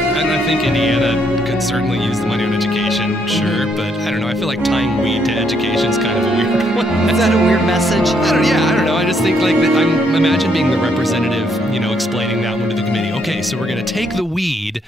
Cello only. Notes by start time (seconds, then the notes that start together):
Already playing: F4
0.24 D#4
0.65 C#4
1.51 F#3
1.97 G#3
4.58 C#4
4.96 C4
5.35 A#3
6.52 G#3
6.89 A3
7.60 F3
7.96 D#3
9.18 D#4
9.93 C#4
10.30 C4
11.07 A#3
11.48 G#3
12.96 F3
13.15 F#3
13.37 F3
13.57 F#3
13.79 G#3
13.98 A#3